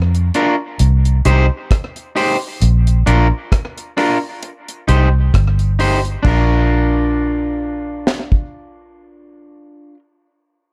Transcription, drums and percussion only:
0.15 closed hi-hat soft
0.34 closed hi-hat medium
0.79 closed hi-hat medium
1.05 closed hi-hat soft
1.25 closed hi-hat medium
1.71 kick loud
1.71 cross-stick loud
1.71 closed hi-hat medium
1.96 closed hi-hat soft
2.16 open hi-hat medium
2.62 closed hi-hat medium
2.87 closed hi-hat medium
3.07 closed hi-hat medium
3.52 kick loud
3.52 cross-stick loud
3.52 closed hi-hat medium
3.78 closed hi-hat soft
3.98 cross-stick medium
3.98 open hi-hat medium
4.43 closed hi-hat medium
4.68 closed hi-hat medium
4.89 closed hi-hat medium
5.34 kick loud
5.34 cross-stick loud
5.34 closed hi-hat medium
5.59 closed hi-hat soft
5.80 open hi-hat medium
6.05 closed hi-hat soft
6.24 kick loud
6.24 crash medium
8.07 snare medium
8.32 kick medium

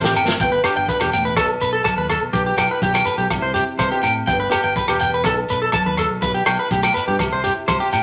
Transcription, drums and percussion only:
0.04 snare soft
0.16 low agogo medium
0.16 shekere medium
0.28 snare medium
0.40 kick loud
0.40 shekere medium
0.64 cross-stick medium
0.64 closed hi-hat soft
0.64 low agogo medium
0.64 shekere medium
0.88 kick medium
0.88 shekere medium
1.00 cross-stick medium
1.00 low agogo medium
1.13 closed hi-hat soft
1.13 shekere medium
1.26 shekere soft
1.37 kick medium
1.37 cross-stick medium
1.37 low agogo medium
1.37 shekere medium
1.61 closed hi-hat soft
1.61 shekere medium
1.85 kick medium
1.85 cross-stick medium
1.85 low agogo medium
1.85 shekere medium
2.09 cross-stick medium
2.09 closed hi-hat soft
2.09 low agogo medium
2.09 shekere medium
2.33 kick medium
2.33 shekere medium
2.58 cross-stick medium
2.58 closed hi-hat soft
2.58 low agogo medium
2.58 shekere medium
2.82 kick medium
2.82 shekere medium
2.94 cross-stick medium
2.94 low agogo medium
3.06 closed hi-hat soft
3.06 shekere medium
3.19 shekere soft
3.30 kick medium
3.30 cross-stick medium
3.30 low agogo medium
3.30 shekere medium
3.55 closed hi-hat soft
3.55 shekere medium
3.79 kick medium
3.79 cross-stick medium
3.79 low agogo medium
3.79 shekere medium
4.04 closed hi-hat soft
4.04 low agogo medium
4.04 shekere medium
4.28 kick medium
4.28 shekere medium
4.52 cross-stick medium
4.52 closed hi-hat soft
4.52 low agogo medium
4.52 shekere medium
4.76 kick medium
4.76 shekere medium
4.88 cross-stick medium
4.88 low agogo medium
5.00 closed hi-hat soft
5.00 shekere medium
5.14 shekere soft
5.24 kick medium
5.24 cross-stick medium
5.24 low agogo medium
5.24 shekere medium
5.48 closed hi-hat soft
5.48 shekere medium
5.72 kick medium
5.72 cross-stick medium
5.72 low agogo medium
5.72 shekere medium
5.97 cross-stick medium
5.97 closed hi-hat soft
5.97 low agogo medium
5.97 shekere medium
6.22 kick medium
6.22 shekere medium
6.46 cross-stick medium
6.46 closed hi-hat soft
6.46 low agogo medium
6.71 kick medium
6.71 shekere medium
6.83 cross-stick medium
6.83 low agogo medium
6.96 closed hi-hat soft
6.96 shekere medium
7.19 kick medium
7.19 cross-stick medium
7.19 low agogo medium
7.19 shekere medium
7.44 closed hi-hat soft
7.44 shekere medium
7.68 kick medium
7.68 cross-stick medium
7.68 low agogo medium
7.68 shekere medium
7.92 closed hi-hat soft
7.92 low agogo medium
7.92 shekere medium

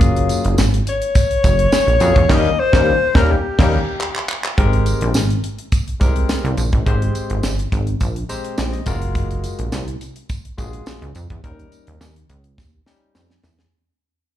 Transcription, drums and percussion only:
0.01 kick loud
0.01 closed hi-hat medium
0.01 tambourine soft
0.16 closed hi-hat medium
0.29 closed hi-hat medium
0.29 tambourine medium
0.44 closed hi-hat medium
0.58 snare medium
0.58 tambourine loud
0.74 closed hi-hat medium
0.87 closed hi-hat medium
1.02 closed hi-hat medium
1.15 kick loud
1.15 closed hi-hat loud
1.15 tambourine medium
1.31 closed hi-hat medium
1.44 kick medium
1.44 closed hi-hat medium
1.44 tambourine medium
1.59 closed hi-hat medium
1.72 snare loud
1.72 tambourine medium
1.88 closed hi-hat soft
2.00 closed hi-hat medium
2.00 tambourine medium
2.16 kick medium
2.16 closed hi-hat medium
2.29 kick loud
2.29 snare loud
2.29 crash medium
2.73 kick loud
2.73 snare loud
3.15 kick loud
3.15 snare loud
3.59 kick loud
3.59 snare loud
3.59 crash medium
4.01 clap loud
4.16 clap medium
4.29 clap loud
4.44 clap loud
4.58 kick loud
4.58 closed hi-hat medium
4.73 closed hi-hat soft
4.86 closed hi-hat medium
4.86 tambourine medium
5.01 closed hi-hat medium
5.14 snare medium
5.14 tambourine medium
5.30 closed hi-hat medium
5.44 closed hi-hat medium
5.59 closed hi-hat medium
5.72 kick loud
5.72 closed hi-hat loud
5.72 tambourine medium
5.88 closed hi-hat medium
6.01 kick loud
6.01 closed hi-hat medium
6.01 tambourine medium
6.16 closed hi-hat medium
6.29 snare loud
6.29 tambourine medium
6.45 closed hi-hat soft
6.57 closed hi-hat medium
6.57 tambourine medium
6.73 kick medium
6.73 closed hi-hat medium
6.86 kick loud
6.86 closed hi-hat medium
7.02 closed hi-hat medium
7.15 closed hi-hat medium
7.15 tambourine medium
7.30 closed hi-hat medium
7.43 snare loud
7.43 tambourine medium
7.59 closed hi-hat medium
7.72 kick loud
7.72 closed hi-hat medium
7.72 tambourine soft
7.87 closed hi-hat medium
8.00 kick loud
8.00 closed hi-hat loud
8.00 tambourine medium
8.16 closed hi-hat medium
8.29 closed hi-hat medium
8.29 tambourine medium
8.44 closed hi-hat medium
8.58 snare loud
8.58 tambourine medium
8.73 closed hi-hat soft
8.86 kick loud
8.86 closed hi-hat medium
8.86 tambourine medium
9.02 closed hi-hat medium
9.15 kick loud
9.15 closed hi-hat medium
9.31 closed hi-hat soft
9.44 closed hi-hat medium
9.44 tambourine medium
9.59 closed hi-hat medium
9.72 snare medium
9.72 tambourine medium
9.88 closed hi-hat medium
10.01 closed hi-hat medium
10.01 tambourine soft
10.16 closed hi-hat medium
10.29 kick loud
10.29 closed hi-hat medium
10.29 tambourine medium
10.45 closed hi-hat medium
10.58 kick medium
10.58 closed hi-hat medium
10.58 tambourine medium
10.73 closed hi-hat medium
10.86 snare loud
10.86 tambourine medium
11.02 closed hi-hat soft
11.15 closed hi-hat medium
11.15 tambourine medium
11.30 kick loud
11.30 closed hi-hat soft
11.44 kick loud
11.44 closed hi-hat medium
11.59 closed hi-hat soft
11.72 closed hi-hat medium
11.72 tambourine medium
11.87 closed hi-hat medium
12.01 snare medium
12.01 tambourine medium
12.16 closed hi-hat medium
12.29 closed hi-hat medium
12.44 closed hi-hat medium
12.58 kick loud
12.58 snare medium
12.58 tambourine medium
12.86 snare medium
12.86 tambourine medium
13.15 snare medium
13.15 tambourine medium
13.30 snare medium
13.44 snare loud
13.44 tambourine medium
13.59 snare medium

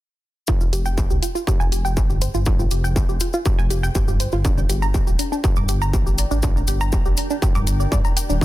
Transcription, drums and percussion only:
0.47 kick loud
0.47 cabasa medium
0.61 cabasa soft
0.73 closed hi-hat loud
0.73 cabasa medium
0.85 cabasa soft
0.98 kick loud
0.98 cabasa soft
1.10 cabasa soft
1.23 closed hi-hat loud
1.23 cabasa medium
1.35 cabasa soft
1.47 kick loud
1.47 cabasa medium
1.60 cabasa soft
1.72 closed hi-hat loud
1.72 cabasa medium
1.85 cabasa soft
1.97 kick loud
1.97 cabasa soft
2.10 cabasa soft
2.22 closed hi-hat loud
2.22 cabasa loud
2.34 cabasa soft
2.46 kick loud
2.46 cabasa medium
2.59 cabasa soft
2.71 closed hi-hat loud
2.71 cabasa medium
2.85 cabasa soft
2.96 kick loud
2.96 cabasa soft
3.09 cabasa soft
3.20 closed hi-hat loud
3.20 cabasa loud
3.33 cabasa soft
3.45 kick loud
3.45 cabasa medium
3.59 cabasa soft
3.70 closed hi-hat loud
3.70 cabasa medium
3.84 cabasa soft
3.95 kick loud
3.95 cabasa medium
4.08 cabasa soft
4.20 closed hi-hat loud
4.20 cabasa loud
4.32 cabasa soft
4.45 kick loud
4.45 cabasa medium
4.58 cabasa soft
4.69 closed hi-hat loud
4.69 cabasa loud
4.82 cabasa soft
4.94 kick loud
4.94 cabasa medium
5.07 cabasa soft
5.19 closed hi-hat loud
5.19 cabasa medium
5.32 cabasa soft
5.44 kick loud
5.44 cabasa soft
5.56 cabasa soft
5.69 closed hi-hat loud
5.69 cabasa medium
5.82 cabasa soft
5.93 kick loud
5.93 cabasa medium
6.07 cabasa soft
6.18 closed hi-hat loud
6.18 cabasa medium
6.31 cabasa soft
6.42 kick loud
6.42 cabasa medium
6.57 cabasa soft
6.67 closed hi-hat loud
6.67 cabasa medium
6.81 cabasa soft
6.92 kick loud
6.92 cabasa medium
7.05 cabasa soft
7.17 closed hi-hat loud
7.17 cabasa medium
7.30 cabasa soft
7.42 kick loud
7.42 cabasa medium
7.55 cabasa soft
7.67 closed hi-hat loud
7.67 cabasa loud
7.80 cabasa soft
7.92 kick loud
7.92 cabasa medium
8.05 cabasa soft
8.17 closed hi-hat loud
8.17 cabasa loud
8.30 cabasa soft

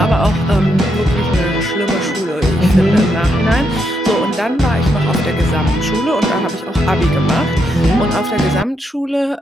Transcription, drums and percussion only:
0.11 kick medium
0.25 kick loud
0.25 closed hi-hat medium
0.52 kick loud
0.52 closed hi-hat medium
0.79 snare loud
0.79 closed hi-hat medium
0.94 snare soft
1.06 kick medium
1.06 closed hi-hat medium
1.33 kick loud
1.33 closed hi-hat medium
1.61 closed hi-hat medium
1.88 snare loud
1.88 closed hi-hat medium
2.15 closed hi-hat medium
2.42 kick medium
2.42 closed hi-hat medium
2.70 kick loud
2.70 closed hi-hat medium
2.97 snare loud
2.97 closed hi-hat loud
3.24 kick loud
3.24 closed hi-hat medium
3.51 kick loud
3.51 closed hi-hat medium
3.79 closed hi-hat medium
4.05 snare loud
4.05 closed hi-hat medium
4.32 closed hi-hat medium
4.59 kick medium
4.59 closed hi-hat medium
4.86 kick loud
4.86 closed hi-hat medium
5.14 snare loud
5.14 closed hi-hat medium
5.40 kick loud
5.40 closed hi-hat medium
5.67 kick medium
5.67 closed hi-hat medium
5.94 closed hi-hat medium
6.22 snare loud
6.22 closed hi-hat medium
6.49 closed hi-hat medium
6.75 kick medium
6.75 closed hi-hat medium
7.02 kick loud
7.02 closed hi-hat medium
7.29 snare loud
7.29 closed hi-hat medium
7.57 kick medium
7.57 closed hi-hat medium
7.84 kick loud
7.84 closed hi-hat medium
8.11 closed hi-hat medium
8.38 snare loud
8.38 closed hi-hat medium

